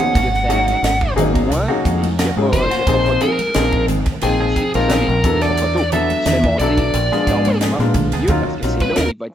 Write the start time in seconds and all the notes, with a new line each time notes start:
Already playing: F#5
0.00 F3 A#3 C#4 D#4 G#4, ride
0.15 G#1 D#3 A#3 C#4 F#4, kick, hi-hat pedal, ride
0.33 muted clean electric guitar stroke, snare
0.49 D#3 F#3 A#3 C#4 D#4 F#4 G#4, hi-hat pedal, ride
0.68 muted clean electric guitar stroke, ride, high conga
0.83 G#1, snare, hi-hat pedal, ride
1.01 muted clean electric guitar stroke, kick
1.16 G#1 F#3 A#3 C#4 D#4 G#4, muted clean electric guitar stroke, hi-hat pedal, ride, high conga, low conga
1.35 muted clean electric guitar stroke, kick, ride
1.50 C2, muted clean electric guitar stroke, hi-hat pedal, ride
1.68 D#3 F#3 A#3 C#4 D#4 F#4 G#4
1.84 F2 D#3 A#3 C#4 F#4, kick, hi-hat pedal, ride, high conga
2.03 ride, high conga
2.18 D#3 A#3 C#4 F#4, snare, hi-hat pedal, ride
2.36 G#2 F#3 A#3 C#4 D#4 G#4, muted clean electric guitar stroke, high conga
2.53 F#1 C5, muted clean electric guitar stroke, kick, snare, hi-hat pedal, ride, low conga
2.71 A#3 C#4 F#4, snare, ride
2.86 A#1 F3 A#3 C4 D#4 G#4, kick, hi-hat pedal, ride
3.05 muted clean electric guitar stroke, snare
3.21 F3 C4 D#4 G#4 A#4, hi-hat pedal, ride
3.39 muted clean electric guitar stroke, ride, high conga
3.54 A#1 F3 A#3 C4 D#4 G#4, snare, hi-hat pedal, ride
3.72 muted clean electric guitar stroke, kick
3.88 G#1, muted clean electric guitar stroke, hi-hat pedal, ride, high conga, low conga
4.06 muted clean electric guitar stroke, kick, snare, ride
4.21 A#1 F3 A#3 C4 D#4 G#4 G5, muted clean electric guitar stroke, hi-hat pedal, ride
4.40 F3 C4 D#4 G#4
4.56 F3 C4 D#4 G#4, kick, hi-hat pedal, ride
4.74 A#1 F3 A#3 C4 D#4 F4 A#4, ride, high conga
4.89 F3 C4 D#4 G#4, snare, hi-hat pedal, ride
5.08 A#1, muted clean electric guitar stroke, high conga
5.23 E2 F#3 B3 D4 E4 A4, muted clean electric guitar stroke, kick, hi-hat pedal, ride
5.41 B3 D4 A4 D5, snare, ride
5.57 hi-hat pedal, ride
5.76 muted clean electric guitar stroke, snare
5.92 F#3 B3 D4 E4 A4 E5, hi-hat pedal, ride, low conga
6.10 muted clean electric guitar stroke, ride, high conga
6.26 E2, snare, hi-hat pedal, ride, low conga
6.44 muted clean electric guitar stroke, kick
6.59 B1 F#3 B3 D4 E4 A4 D5, muted clean electric guitar stroke, hi-hat pedal, ride
6.78 muted clean electric guitar stroke, kick, ride
6.94 A#1, muted clean electric guitar stroke, hi-hat pedal, ride
7.12 F3 G#3 B3 D4 F4 G#4 A#4, snare
7.27 G#2 F3 B3 D4 G#4, kick, hi-hat pedal, ride, high conga
7.45 ride, high conga
7.61 F3 B3 D4 G#4, snare, hi-hat pedal, ride
7.78 A#2 G#3 B3 D4 F4 A#4, muted clean electric guitar stroke, snare, high conga
7.94 B1, muted clean electric guitar stroke, kick, hi-hat pedal, ride, low conga
8.12 D2 B3 D4 G#4, snare, ride
8.28 D#2 F#3 A#3 C#4 D#4 F4 A#4, kick, hi-hat pedal, ride, low conga
8.47 muted fingered electric bass stroke, muted clean electric guitar stroke
8.62 A#1 F#3 C#4 D#4 F4 A#4, snare, hi-hat pedal, ride
8.80 B4, muted clean electric guitar stroke, kick, ride, high conga
8.96 D#2 A#4, snare, hi-hat pedal, ride